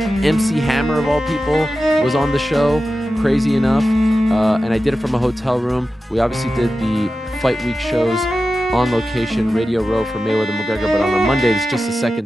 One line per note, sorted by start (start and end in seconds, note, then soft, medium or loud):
0.05 0.30 G3 medium
0.30 0.54 A3 medium
0.55 1.03 A#3 medium
1.04 1.54 C4 medium
1.53 1.78 D4 medium
1.78 2.03 D#4 medium
2.04 2.54 C4 medium
2.55 3.07 A#3 medium
3.07 5.17 A3 medium
6.27 6.55 C3 medium
6.55 6.82 A#3 medium
6.81 7.33 C4 medium
7.33 7.83 D4 medium
7.83 8.08 D#4 medium
8.06 8.31 F4 medium
8.31 8.81 F#4 medium
8.80 9.29 D4 medium
9.30 9.55 A3 medium
9.54 9.62 A#3 medium
9.80 10.28 C4 medium
10.29 10.78 D4 medium
10.78 11.02 D#4 medium
11.02 11.27 F#4 medium
11.26 11.76 D4 medium
11.75 12.21 A#3 medium